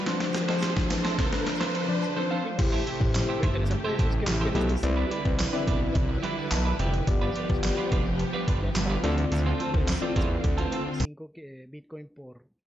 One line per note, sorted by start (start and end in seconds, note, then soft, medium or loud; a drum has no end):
0.00 riser medium
0.06 0.62 F3 medium
0.06 2.56 F3 medium
0.06 0.21 C4 medium
0.06 2.56 D4 medium
0.06 0.63 D4 medium
0.06 0.21 F4 medium
0.06 0.20 A4 loud
0.06 2.56 C5 medium
0.06 0.63 C5 loud
0.06 0.19 C5 medium
0.06 snare loud
0.06 closed hi-hat medium
0.20 muted clean electric guitar stroke soft
0.20 snare loud
0.20 closed hi-hat medium
0.34 muted clean electric guitar stroke soft
0.34 snare loud
0.34 closed hi-hat medium
0.48 0.61 C4 medium
0.48 0.62 F4 medium
0.48 0.62 A4 medium
0.48 0.63 C5 medium
0.48 snare loud
0.62 0.74 C4 medium
0.62 0.74 F4 medium
0.62 0.74 A4 medium
0.62 0.74 C5 medium
0.62 snare loud
0.62 closed hi-hat medium
0.76 1.04 F3 medium
0.76 1.05 D4 medium
0.76 1.05 C5 loud
0.76 kick medium
0.76 snare loud
0.90 muted clean electric guitar stroke soft
0.90 snare loud
0.90 closed hi-hat loud
0.90 tambourine loud
1.04 1.16 C4 medium
1.04 1.16 F4 medium
1.04 1.16 A4 medium
1.04 1.16 C5 medium
1.04 snare loud
1.18 1.33 C4 medium
1.18 1.32 F4 medium
1.18 1.32 A4 medium
1.18 1.31 C5 medium
1.18 kick loud
1.18 snare loud
1.18 closed hi-hat medium
1.32 1.61 F3 medium
1.32 1.61 D4 medium
1.32 1.61 B4 loud
1.32 muted clean electric guitar stroke soft
1.32 snare loud
1.46 muted clean electric guitar stroke soft
1.46 snare loud
1.46 closed hi-hat medium
1.60 1.73 C4 medium
1.60 1.74 F4 medium
1.60 1.74 A4 medium
1.60 1.75 C5 medium
1.60 snare loud
1.60 closed hi-hat medium
1.74 1.86 C4 medium
1.74 1.86 F4 medium
1.74 1.86 A4 medium
1.74 1.87 C5 medium
1.74 closed hi-hat medium
1.88 2.03 F3 medium
1.88 2.03 D4 medium
1.88 2.03 D5 loud
1.88 muted clean electric guitar stroke medium
2.02 2.29 A5 medium
2.02 muted clean electric guitar stroke soft
2.16 2.38 F3 medium
2.16 2.29 C4 medium
2.16 2.38 D4 medium
2.16 2.29 F4 medium
2.16 2.28 A4 medium
2.16 2.28 C5 medium
2.16 2.38 C5 medium
2.30 2.45 C4 medium
2.30 2.45 F4 medium
2.30 2.44 A4 medium
2.30 2.43 C5 medium
2.30 2.57 F5 medium
2.45 muted clean electric guitar stroke soft
2.58 2.81 A1 loud
2.58 4.81 C3 medium
2.58 2.80 A3 medium
2.58 4.81 A3 medium
2.58 2.80 E4 medium
2.58 2.80 G4 medium
2.58 4.81 G4 medium
2.58 2.80 C5 loud
2.58 muted clean electric guitar stroke medium
2.58 kick loud
2.58 closed hi-hat medium
2.58 crash loud
2.72 2.85 A3 medium
2.72 2.86 E4 medium
2.72 2.86 G4 medium
2.72 2.87 C5 medium
2.86 2.98 A3 medium
2.86 2.98 E4 medium
2.86 2.98 G4 medium
2.86 2.99 C5 medium
2.86 closed hi-hat medium
3.00 3.23 A1 loud
3.00 3.57 A3 medium
3.00 3.57 E4 medium
3.00 3.57 G4 medium
3.00 3.57 C5 loud
3.00 kick loud
3.15 muted clean electric guitar stroke soft
3.15 snare loud
3.15 clap loud
3.15 closed hi-hat loud
3.15 tambourine loud
3.29 3.41 A3 soft
3.29 3.41 E4 medium
3.29 3.40 G4 medium
3.29 3.40 C5 medium
3.42 3.75 G1 loud
3.42 3.57 A3 medium
3.42 3.57 E4 loud
3.42 3.56 G4 medium
3.42 3.56 C5 loud
3.42 kick loud
3.42 closed hi-hat medium
3.57 muted clean electric guitar stroke soft
3.71 muted clean electric guitar stroke soft
3.71 closed hi-hat medium
3.84 3.98 A3 medium
3.84 3.98 E4 medium
3.84 3.99 G4 medium
3.84 3.99 C5 medium
3.99 4.21 A1 loud
3.99 4.10 A3 medium
3.99 4.11 E4 medium
3.99 4.11 G4 medium
3.99 4.11 C5 medium
3.99 kick medium
3.99 closed hi-hat medium
4.13 muted clean electric guitar stroke medium
4.27 4.49 A1 loud
4.27 muted clean electric guitar stroke soft
4.27 snare medium
4.27 clap loud
4.27 closed hi-hat medium
4.27 tambourine medium
4.41 4.53 A3 medium
4.41 4.53 E4 medium
4.41 4.53 G4 medium
4.41 4.52 C5 medium
4.55 4.77 B1 loud
4.55 4.69 A3 medium
4.55 4.69 E4 medium
4.55 4.69 G4 medium
4.55 4.68 G4 medium
4.55 4.69 A4 medium
4.55 4.68 C5 loud
4.55 closed hi-hat medium
4.69 muted clean electric guitar stroke soft
4.69 closed hi-hat medium
4.83 5.05 C2 loud
4.83 7.05 D3 medium
4.83 5.04 C4 medium
4.83 7.05 E4 medium
4.83 5.04 E4 medium
4.83 7.05 B4 medium
4.83 5.04 B4 medium
4.83 5.04 D5 loud
4.83 muted clean electric guitar stroke soft
4.83 closed hi-hat medium
4.97 5.09 G3 medium
4.97 5.10 D4 medium
4.97 5.11 E4 medium
4.97 5.11 B4 medium
5.11 5.22 G3 medium
5.11 5.23 D4 medium
5.11 5.23 E4 medium
5.11 5.23 B4 medium
5.11 closed hi-hat medium
5.25 5.47 C2 loud
5.25 5.39 C4 medium
5.25 5.39 E4 medium
5.25 5.39 B4 medium
5.25 5.39 D5 loud
5.25 muted clean electric guitar stroke soft
5.25 kick loud
5.39 muted clean electric guitar stroke soft
5.39 snare loud
5.39 clap loud
5.39 closed hi-hat loud
5.39 tambourine loud
5.53 5.65 G3 medium
5.53 6.09 C4 medium
5.53 5.65 D4 medium
5.53 6.09 E4 medium
5.53 5.65 E4 medium
5.53 5.64 B4 medium
5.53 6.09 B4 medium
5.53 6.09 D5 loud
5.67 5.89 B1 medium
5.67 5.81 G3 medium
5.67 5.81 D4 medium
5.67 5.81 E4 medium
5.67 5.80 B4 medium
5.67 kick loud
5.67 closed hi-hat medium
5.81 muted clean electric guitar stroke soft
5.95 6.17 C2 medium
5.95 muted clean electric guitar stroke soft
5.95 kick loud
5.95 closed hi-hat medium
6.09 muted clean electric guitar stroke soft
6.23 6.37 G3 medium
6.23 6.37 D4 medium
6.23 6.36 E4 loud
6.23 6.36 B4 loud
6.23 closed hi-hat medium
6.37 6.49 G3 medium
6.37 6.49 D4 medium
6.37 6.49 E4 medium
6.37 6.48 B4 medium
6.51 6.73 B1 loud
6.51 6.77 A5 medium
6.51 snare medium
6.51 clap loud
6.51 closed hi-hat medium
6.51 tambourine medium
6.65 6.77 G3 medium
6.65 6.77 D4 medium
6.65 6.77 E4 medium
6.65 6.77 B4 medium
6.79 7.01 F1 loud
6.79 6.94 G3 medium
6.79 6.93 D4 medium
6.79 6.93 E4 medium
6.79 6.92 B4 medium
6.79 7.06 G5 medium
6.79 closed hi-hat medium
6.93 muted clean electric guitar stroke soft
6.93 closed hi-hat medium
7.07 7.29 G1 loud
7.07 9.02 F3 medium
7.07 9.02 B3 medium
7.07 7.28 B3 medium
7.07 7.28 F4 medium
7.07 9.02 G4 loud
7.07 7.29 G4 medium
7.07 7.29 D5 loud
7.07 muted clean electric guitar stroke soft
7.07 kick loud
7.07 closed hi-hat medium
7.21 7.34 G3 medium
7.21 7.35 D4 medium
7.21 7.35 F4 medium
7.21 7.36 B4 medium
7.35 7.47 G3 medium
7.35 7.47 D4 medium
7.35 7.47 F4 medium
7.35 7.48 B4 medium
7.35 closed hi-hat medium
7.49 7.71 G1 medium
7.49 8.05 B3 medium
7.49 8.05 F4 medium
7.49 8.06 G4 medium
7.49 8.06 D5 loud
7.49 muted clean electric guitar stroke medium
7.49 kick medium
7.63 muted clean electric guitar stroke soft
7.63 snare loud
7.63 clap loud
7.63 closed hi-hat loud
7.63 tambourine loud
7.77 7.90 G3 soft
7.77 7.89 D4 medium
7.77 7.89 F4 medium
7.77 7.89 B4 medium
7.91 8.24 F1 loud
7.91 8.06 G3 medium
7.91 8.06 D4 medium
7.91 8.05 F4 medium
7.91 8.04 B4 medium
7.91 kick loud
7.91 closed hi-hat medium
8.06 muted clean electric guitar stroke soft
8.19 muted clean electric guitar stroke soft
8.19 closed hi-hat medium
8.33 8.46 G3 medium
8.33 8.47 D4 medium
8.33 8.48 F4 medium
8.33 8.48 B4 medium
8.48 8.69 G1 medium
8.48 8.59 G3 medium
8.48 8.59 D4 medium
8.48 8.60 F4 medium
8.48 8.60 B4 medium
8.48 kick loud
8.48 closed hi-hat medium
8.62 muted clean electric guitar stroke soft
8.75 8.97 G1 loud
8.75 muted clean electric guitar stroke soft
8.75 snare loud
8.75 clap loud
8.75 closed hi-hat medium
8.75 tambourine medium
8.90 9.02 G3 medium
8.90 9.02 D4 medium
8.90 9.01 F4 medium
8.90 9.01 B4 medium
9.04 9.25 D2 loud
9.04 11.05 D3 medium
9.04 9.18 A3 loud
9.04 9.60 C4 medium
9.04 11.05 C4 medium
9.04 9.18 C4 loud
9.04 9.60 F4 medium
9.04 11.05 F4 medium
9.04 9.17 F4 loud
9.04 9.60 A4 medium
9.04 9.17 A4 loud
9.04 9.60 D5 loud
9.04 closed hi-hat medium
9.18 muted clean electric guitar stroke medium
9.18 closed hi-hat medium
9.32 9.53 D2 loud
9.32 muted clean electric guitar stroke soft
9.32 closed hi-hat medium
9.46 9.59 A3 medium
9.46 9.59 C4 medium
9.46 9.60 F4 medium
9.46 9.60 A4 medium
9.60 9.71 A3 medium
9.60 9.71 C4 medium
9.60 9.72 F4 medium
9.60 9.72 A4 medium
9.60 closed hi-hat medium
9.74 9.96 D2 loud
9.74 9.88 C4 medium
9.74 9.88 F4 medium
9.74 9.88 A4 medium
9.74 9.88 C5 medium
9.74 kick medium
9.88 muted clean electric guitar stroke soft
9.88 snare loud
9.88 clap loud
9.88 closed hi-hat loud
9.88 tambourine medium
10.01 10.14 A3 medium
10.01 10.58 C4 medium
10.01 10.14 C4 medium
10.01 10.58 F4 medium
10.01 10.13 F4 medium
10.01 10.58 A4 medium
10.01 10.13 A4 medium
10.01 10.58 D5 loud
10.16 10.38 E2 loud
10.16 10.30 A3 medium
10.16 10.30 C4 medium
10.16 10.29 F4 loud
10.16 10.29 A4 loud
10.16 kick loud
10.16 closed hi-hat medium
10.30 muted clean electric guitar stroke soft
10.44 10.66 D2 loud
10.44 muted clean electric guitar stroke soft
10.44 kick medium
10.44 closed hi-hat medium
10.58 10.71 A3 medium
10.58 10.71 C4 medium
10.58 10.72 F4 medium
10.58 10.72 A4 medium
10.58 closed hi-hat medium
10.72 10.83 A3 medium
10.72 10.83 C4 medium
10.72 10.84 F4 medium
10.72 10.84 A4 medium
10.72 closed hi-hat medium
10.86 muted clean electric guitar stroke soft
11.00 11.05 C2 loud
11.00 muted clean electric guitar stroke soft
11.00 closed hi-hat medium
11.00 high tom medium
11.00 tambourine medium